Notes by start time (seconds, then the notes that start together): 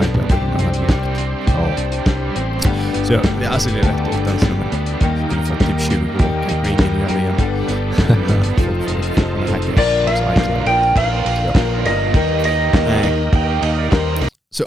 Already playing: G3 D4 A4
0.00 B1 G3 B3 D4 A4, snare
0.15 floor tom
0.29 C2 C3 G3 C4 D4 G4 C5, kick, closed hi-hat
0.59 C2 C4 D4 G4, closed hi-hat
0.74 closed hi-hat
0.89 C2 G3 C4 D4 G4, kick, snare, closed hi-hat
1.18 C4, closed hi-hat
1.47 C2 C3 G3 C4 D4 G4, kick, closed hi-hat
1.77 C2 D4, closed hi-hat
1.92 closed hi-hat
2.06 C2 G3 C4 D4 G4, kick, snare, closed hi-hat
2.35 A1 C4 D4 G4, closed hi-hat
2.64 G1 G2 D3 G3 A3 B3 D4 G4 A4, kick, closed hi-hat
2.94 G1 B3, closed hi-hat
3.23 G1 G3 A3 B3 D4 G4, kick, snare, closed hi-hat
3.53 G1 B3, closed hi-hat
3.68 closed hi-hat
3.83 D2 G2 D3 A3 B3 D4 G4 A4, kick, closed hi-hat
4.12 G1 D4, closed hi-hat
4.27 snare, closed hi-hat
4.42 G1 G3 A3 B3 D4 G4, kick, snare, closed hi-hat
4.71 D2 A3 B3 D4 G4, closed hi-hat
4.86 closed hi-hat
5.01 D#2 D#3 G3 A#3 D#4 G4 A#4, kick, closed hi-hat
5.30 D#2 A#3, closed hi-hat
5.45 closed hi-hat
5.60 D#2 G3 A#3 D#4 G4, kick, snare, closed hi-hat
5.90 A#3, closed hi-hat
6.19 D#2 D#3 G3 A#3 D#4 G4, kick, closed hi-hat
6.49 D#2 D#4, closed hi-hat
6.64 snare, closed hi-hat
6.77 D#2 G3 A#3 D#4, kick, snare, closed hi-hat
6.82 G4
7.07 F#2 A#3 D#4 G4, closed hi-hat
7.11 A#3
7.37 G1 G2 D3 G3 B3 D4 G4 A4, kick, closed hi-hat
7.67 G1 B3 D4 A4, closed hi-hat
7.71 G3 B3
7.97 G1 G3 B3 D4 A4, kick, snare, closed hi-hat
8.27 G1 B3, closed hi-hat
8.43 closed hi-hat
8.56 F1 F3 C4 D#4 F4 A4, kick, closed hi-hat
8.87 F1 D#4, closed hi-hat
9.02 closed hi-hat
9.16 F1 F3 C4 D#4, kick, snare, closed hi-hat
9.20 A4
9.46 F1 C4 D#4 A4, closed hi-hat
9.50 C4
9.62 closed hi-hat
9.75 A#1 A#2 D3 F3 A#3 D4 F4 A#4 D5, kick, crash
10.07 F3 A#3 D4 A#4 F5, ride
10.20 A#3 D4 F4
10.35 A#1 A#2 D3 F3 A#3 D4 F4, kick, snare, ride
10.39 A#4
10.50 A#3 D4 F4
10.65 A#1 F3 A#3 D4 A#4 G5, ride
10.81 muted overdriven electric guitar stroke
10.96 A#1 F5, kick, ride
11.11 A#3 D4 F4
11.25 A#1 D3 A#3 D4 F4, ride
11.40 muted overdriven electric guitar stroke
11.54 A#1 A#2 D3 F3 A#3 D4 F4 A#4, kick, snare, ride
11.84 G1 D3 F3 A#3 D4 F4 A#4 D#5, snare, ride
11.99 A#3 D4 F4
12.13 D#2 D#3 G3 A#3 D#4 G4 A#4, kick, ride
12.44 A#3 D#4 A#4 D#5, ride
12.58 A#3 D#4 G4
12.73 D#2 D#3 G3 A#3 D#4 G4 A#4, kick, snare, ride
12.87 A#3 D#4 G4
13.03 D#2 A#3 D#4 A#4, ride
13.17 muted overdriven electric guitar stroke
13.32 D#2 G5, kick, ride
13.47 A#3 D#4 G4
13.61 D#2 D#3 A#3 D#4 G4 D#5, ride
13.77 D5, muted overdriven electric guitar stroke
13.90 D#2 D#3 G3 A#3 D#4 G4 A#4 C5, kick, snare, ride
14.21 C2 D#3 A#3 D#4 G4 A#4, snare, ride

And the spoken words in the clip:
Michael-bilderna hade läckt. Ja. Så jag, alltså det är rätt åt den snubben. Skulle fått typ 20 år, kanske ingen gör det igen. Men folk försöker fortfarande hacka folks iCloud. Ja. Nej. Så,